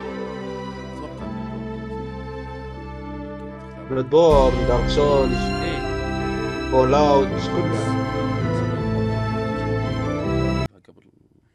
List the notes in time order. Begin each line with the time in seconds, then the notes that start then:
Already playing: C2 C3 G3 C4 E4 G4 A4
0.05 B4 B5
0.43 G4
0.81 E4
1.03 C3
1.08 C4
1.16 C2 E4 A4
1.20 C2 A3 A4 A5
1.99 C4
2.77 D4 E4 A4
3.53 E4
4.30 C2 C3 C4 E4 G4 C5 G5 C6, concert bass drum, crash
4.48 G3 C4 G4 C5
4.69 C4 E4 A4
4.88 C4 G4
5.07 C2 D4 E4 F4 G4 F5 F6
5.27 C4 G4
5.46 G2 E4 F4
5.64 C4 G4 C5 G5
5.82 C2 G2 E4 G4 E5 E6
6.01 C4 G4 C5 G5
6.20 E4 A4 E5
6.38 C4 G4
6.56 C2 D4 E4 G4
6.76 C4 G4
6.93 G2 G3 D4 E4 A4 D5 D6
7.11 C4 G4 C5
7.30 A1 A2 A3 C4 E4 A4 C5 E5 C6
7.47 C3 C4 A4 C5
7.67 A3 C4 E4
7.86 C4 A4
8.04 A1 A3 D4 E4 A4
8.22 C4 A4
8.40 E2 A3 B3 E4 F4 B4 E5 B5
8.58 C4 A4 C5 A5
8.76 A1 E2 A3 E4 A4 E5 A5
8.95 C4 A4 C5 A5
9.12 A3 E4 A4 E5
9.31 C4 A4 C5
9.49 A1 A3 D4 E4 A4
9.68 C4 A4
9.84 E2 E3 C4 E4 C5 C6
9.88 A3
10.05 C4 D4 A4 C5 D5 D6
10.21 C2 C3 E4 G4 E5 E6
10.25 C2
10.42 G3 C4 G4 C5
10.60 C4 E4 A4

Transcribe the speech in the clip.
أتوقع Bloodborne كان فيها إنك تختار Bloodborne Dark Souls إيه. Fallout بس, كلها آه بس Bloodborne لأنها أول شيء طلع على بالي لعبها قبل